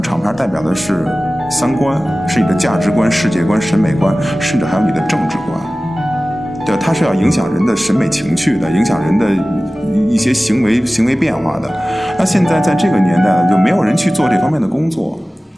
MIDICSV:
0, 0, Header, 1, 2, 480
1, 0, Start_track
1, 0, Tempo, 674916
1, 25, Time_signature, 6, 3, 24, 8
1, 1464, Tempo, 655022
1, 5784, Tempo, 713436
1, 6744, Tempo, 770218
1, 8664, Tempo, 699301
1, 10062, End_track
2, 0, Start_track
2, 0, Title_t, "Harp"
2, 0, Program_c, 0, 46
2, 0, Note_on_c, 0, 59, 46
2, 0, Note_on_c, 0, 68, 44
2, 0, Note_on_c, 0, 73, 73
2, 0, Note_on_c, 0, 80, 62
2, 28, Note_on_c, 0, 47, 57
2, 33, Note_on_c, 0, 71, 70
2, 144, Note_off_c, 0, 59, 0
2, 153, Note_on_c, 0, 59, 41
2, 268, Note_off_c, 0, 68, 0
2, 277, Note_on_c, 0, 68, 49
2, 399, Note_on_c, 0, 63, 50
2, 496, Note_off_c, 0, 68, 0
2, 502, Note_on_c, 0, 68, 51
2, 506, Note_on_c, 0, 75, 85
2, 618, Note_off_c, 0, 59, 0
2, 626, Note_on_c, 0, 59, 53
2, 750, Note_on_c, 0, 51, 40
2, 752, Note_on_c, 0, 78, 78
2, 871, Note_off_c, 0, 59, 0
2, 880, Note_on_c, 0, 59, 52
2, 978, Note_off_c, 0, 68, 0
2, 984, Note_on_c, 0, 68, 54
2, 992, Note_on_c, 0, 81, 95
2, 1092, Note_off_c, 0, 80, 0
2, 1108, Note_off_c, 0, 63, 0
2, 1117, Note_on_c, 0, 63, 54
2, 1218, Note_off_c, 0, 59, 0
2, 1226, Note_on_c, 0, 59, 49
2, 1230, Note_on_c, 0, 80, 71
2, 1333, Note_off_c, 0, 51, 0
2, 1342, Note_on_c, 0, 51, 48
2, 1394, Note_off_c, 0, 81, 0
2, 1448, Note_off_c, 0, 78, 0
2, 1456, Note_on_c, 0, 78, 88
2, 1460, Note_on_c, 0, 42, 63
2, 1481, Note_off_c, 0, 75, 0
2, 1482, Note_off_c, 0, 51, 0
2, 1484, Note_off_c, 0, 59, 0
2, 1487, Note_off_c, 0, 47, 0
2, 1487, Note_off_c, 0, 71, 0
2, 1489, Note_off_c, 0, 63, 0
2, 1587, Note_on_c, 0, 52, 53
2, 1711, Note_on_c, 0, 57, 52
2, 1717, Note_on_c, 0, 76, 92
2, 1818, Note_off_c, 0, 68, 0
2, 1827, Note_on_c, 0, 68, 52
2, 1948, Note_on_c, 0, 64, 60
2, 1952, Note_on_c, 0, 75, 87
2, 2073, Note_on_c, 0, 69, 59
2, 2090, Note_off_c, 0, 73, 0
2, 2168, Note_off_c, 0, 64, 0
2, 2177, Note_on_c, 0, 64, 57
2, 2181, Note_on_c, 0, 73, 84
2, 2286, Note_off_c, 0, 69, 0
2, 2295, Note_on_c, 0, 69, 65
2, 2353, Note_off_c, 0, 75, 0
2, 2403, Note_off_c, 0, 64, 0
2, 2412, Note_on_c, 0, 64, 63
2, 2525, Note_off_c, 0, 68, 0
2, 2533, Note_on_c, 0, 68, 63
2, 2647, Note_off_c, 0, 52, 0
2, 2656, Note_on_c, 0, 52, 55
2, 2769, Note_on_c, 0, 49, 57
2, 2887, Note_on_c, 0, 50, 74
2, 2891, Note_on_c, 0, 74, 98
2, 2911, Note_off_c, 0, 49, 0
2, 2912, Note_off_c, 0, 68, 0
2, 2914, Note_off_c, 0, 42, 0
2, 2914, Note_off_c, 0, 52, 0
2, 2914, Note_off_c, 0, 73, 0
2, 2917, Note_off_c, 0, 80, 0
2, 3000, Note_on_c, 0, 59, 54
2, 3122, Note_on_c, 0, 66, 53
2, 3230, Note_off_c, 0, 64, 0
2, 3239, Note_on_c, 0, 64, 56
2, 3351, Note_off_c, 0, 78, 0
2, 3356, Note_on_c, 0, 71, 61
2, 3361, Note_on_c, 0, 78, 91
2, 3471, Note_off_c, 0, 64, 0
2, 3480, Note_on_c, 0, 64, 59
2, 3602, Note_off_c, 0, 66, 0
2, 3609, Note_on_c, 0, 66, 48
2, 3610, Note_on_c, 0, 80, 97
2, 3709, Note_off_c, 0, 64, 0
2, 3718, Note_on_c, 0, 64, 62
2, 3838, Note_off_c, 0, 71, 0
2, 3845, Note_on_c, 0, 71, 61
2, 3849, Note_on_c, 0, 83, 94
2, 3957, Note_off_c, 0, 64, 0
2, 3966, Note_on_c, 0, 64, 63
2, 4078, Note_off_c, 0, 59, 0
2, 4084, Note_on_c, 0, 59, 49
2, 4090, Note_on_c, 0, 81, 88
2, 4220, Note_on_c, 0, 52, 48
2, 4317, Note_off_c, 0, 78, 0
2, 4321, Note_off_c, 0, 50, 0
2, 4326, Note_on_c, 0, 78, 102
2, 4330, Note_on_c, 0, 50, 69
2, 4351, Note_off_c, 0, 64, 0
2, 4353, Note_off_c, 0, 80, 0
2, 4356, Note_off_c, 0, 52, 0
2, 4358, Note_off_c, 0, 76, 0
2, 4437, Note_off_c, 0, 59, 0
2, 4446, Note_on_c, 0, 59, 58
2, 4566, Note_off_c, 0, 66, 0
2, 4569, Note_off_c, 0, 57, 0
2, 4575, Note_on_c, 0, 66, 57
2, 4672, Note_off_c, 0, 69, 0
2, 4681, Note_on_c, 0, 69, 56
2, 4783, Note_off_c, 0, 81, 0
2, 4785, Note_off_c, 0, 71, 0
2, 4792, Note_on_c, 0, 71, 63
2, 4794, Note_on_c, 0, 81, 91
2, 4901, Note_off_c, 0, 69, 0
2, 4910, Note_on_c, 0, 69, 59
2, 5022, Note_off_c, 0, 66, 0
2, 5024, Note_off_c, 0, 83, 0
2, 5028, Note_on_c, 0, 66, 52
2, 5036, Note_on_c, 0, 83, 85
2, 5148, Note_off_c, 0, 69, 0
2, 5157, Note_on_c, 0, 69, 59
2, 5277, Note_off_c, 0, 71, 0
2, 5282, Note_on_c, 0, 86, 91
2, 5285, Note_on_c, 0, 71, 58
2, 5395, Note_off_c, 0, 69, 0
2, 5403, Note_on_c, 0, 69, 57
2, 5524, Note_off_c, 0, 59, 0
2, 5528, Note_on_c, 0, 85, 92
2, 5533, Note_on_c, 0, 59, 52
2, 5653, Note_on_c, 0, 57, 47
2, 5749, Note_off_c, 0, 74, 0
2, 5774, Note_off_c, 0, 50, 0
2, 5780, Note_on_c, 0, 76, 86
2, 5783, Note_on_c, 0, 50, 67
2, 5796, Note_off_c, 0, 83, 0
2, 5799, Note_off_c, 0, 85, 0
2, 5801, Note_off_c, 0, 59, 0
2, 5801, Note_off_c, 0, 71, 0
2, 5887, Note_on_c, 0, 62, 48
2, 6000, Note_off_c, 0, 66, 0
2, 6008, Note_on_c, 0, 66, 46
2, 6123, Note_off_c, 0, 69, 0
2, 6131, Note_on_c, 0, 69, 51
2, 6240, Note_off_c, 0, 66, 0
2, 6247, Note_on_c, 0, 66, 50
2, 6251, Note_on_c, 0, 80, 86
2, 6369, Note_off_c, 0, 62, 0
2, 6377, Note_on_c, 0, 62, 53
2, 6479, Note_off_c, 0, 81, 0
2, 6482, Note_off_c, 0, 57, 0
2, 6487, Note_on_c, 0, 81, 66
2, 6490, Note_on_c, 0, 57, 42
2, 6611, Note_off_c, 0, 62, 0
2, 6619, Note_on_c, 0, 62, 51
2, 6666, Note_off_c, 0, 80, 0
2, 6728, Note_off_c, 0, 66, 0
2, 6731, Note_off_c, 0, 76, 0
2, 6736, Note_on_c, 0, 66, 50
2, 6739, Note_on_c, 0, 76, 82
2, 6850, Note_off_c, 0, 69, 0
2, 6857, Note_on_c, 0, 69, 50
2, 6967, Note_off_c, 0, 62, 0
2, 6973, Note_on_c, 0, 62, 48
2, 6977, Note_on_c, 0, 74, 69
2, 7045, Note_off_c, 0, 78, 0
2, 7100, Note_off_c, 0, 57, 0
2, 7107, Note_on_c, 0, 57, 42
2, 7238, Note_on_c, 0, 45, 60
2, 7241, Note_on_c, 0, 73, 70
2, 7244, Note_off_c, 0, 62, 0
2, 7244, Note_off_c, 0, 66, 0
2, 7244, Note_off_c, 0, 74, 0
2, 7246, Note_off_c, 0, 86, 0
2, 7248, Note_off_c, 0, 50, 0
2, 7347, Note_off_c, 0, 57, 0
2, 7354, Note_on_c, 0, 57, 42
2, 7471, Note_on_c, 0, 59, 46
2, 7600, Note_on_c, 0, 64, 43
2, 7711, Note_off_c, 0, 69, 0
2, 7719, Note_on_c, 0, 69, 44
2, 7838, Note_on_c, 0, 71, 52
2, 7942, Note_off_c, 0, 69, 0
2, 7943, Note_off_c, 0, 76, 0
2, 7948, Note_on_c, 0, 69, 45
2, 7950, Note_off_c, 0, 73, 0
2, 7951, Note_off_c, 0, 71, 0
2, 7952, Note_on_c, 0, 76, 72
2, 7957, Note_on_c, 0, 71, 62
2, 7959, Note_on_c, 0, 73, 54
2, 8057, Note_off_c, 0, 71, 0
2, 8065, Note_on_c, 0, 71, 49
2, 8173, Note_off_c, 0, 69, 0
2, 8178, Note_on_c, 0, 78, 89
2, 8181, Note_on_c, 0, 69, 50
2, 8301, Note_off_c, 0, 64, 0
2, 8309, Note_on_c, 0, 64, 50
2, 8417, Note_off_c, 0, 57, 0
2, 8424, Note_on_c, 0, 57, 41
2, 8428, Note_on_c, 0, 80, 82
2, 8543, Note_on_c, 0, 52, 38
2, 8572, Note_on_c, 0, 47, 71
2, 8590, Note_off_c, 0, 78, 0
2, 8594, Note_on_c, 0, 54, 59
2, 8605, Note_off_c, 0, 59, 0
2, 8613, Note_on_c, 0, 59, 61
2, 8633, Note_on_c, 0, 62, 53
2, 8646, Note_off_c, 0, 81, 0
2, 8653, Note_on_c, 0, 81, 117
2, 8660, Note_on_c, 0, 74, 78
2, 8663, Note_on_c, 0, 78, 79
2, 8679, Note_off_c, 0, 52, 0
2, 8683, Note_off_c, 0, 64, 0
2, 8683, Note_off_c, 0, 76, 0
2, 8689, Note_off_c, 0, 45, 0
2, 8834, Note_off_c, 0, 80, 0
2, 8903, Note_on_c, 0, 80, 104
2, 9138, Note_off_c, 0, 78, 0
2, 9146, Note_on_c, 0, 78, 106
2, 9315, Note_off_c, 0, 80, 0
2, 9382, Note_on_c, 0, 76, 99
2, 9619, Note_off_c, 0, 74, 0
2, 9627, Note_on_c, 0, 74, 96
2, 9788, Note_off_c, 0, 76, 0
2, 9848, Note_off_c, 0, 78, 0
2, 9857, Note_on_c, 0, 78, 99
2, 10006, Note_off_c, 0, 47, 0
2, 10014, Note_on_c, 0, 47, 71
2, 10026, Note_off_c, 0, 54, 0
2, 10034, Note_on_c, 0, 54, 51
2, 10062, Note_off_c, 0, 47, 0
2, 10062, Note_off_c, 0, 54, 0
2, 10062, Note_off_c, 0, 57, 0
2, 10062, Note_off_c, 0, 59, 0
2, 10062, Note_off_c, 0, 62, 0
2, 10062, Note_off_c, 0, 69, 0
2, 10062, Note_off_c, 0, 71, 0
2, 10062, Note_off_c, 0, 73, 0
2, 10062, Note_off_c, 0, 74, 0
2, 10062, Note_off_c, 0, 78, 0
2, 10062, Note_off_c, 0, 81, 0
2, 10062, End_track
0, 0, End_of_file